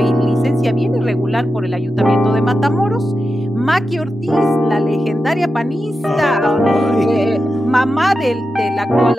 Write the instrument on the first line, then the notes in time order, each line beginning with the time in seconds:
tine electric piano
Already playing: B2 A#3 C#4 D#4 F4 F#4
1.97 A#2 G#3 C4
2.03 D4 F4 G4
4.28 D#3 A#3
4.32 D4 F4
4.37 G4
6.04 G4 D#5
6.23 F4 D5
6.42 D4 A#4
6.58 G#2 A#3
6.62 C4 D#4
6.66 G4
8.16 A#5
8.55 G5
8.90 B2 A#3 C#4
8.95 D#4 F4 F#4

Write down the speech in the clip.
licencia bien irregular por el Ayuntamiento de Matamoros, Maki Ortiz, la legendaria panista, mamá del, del, actual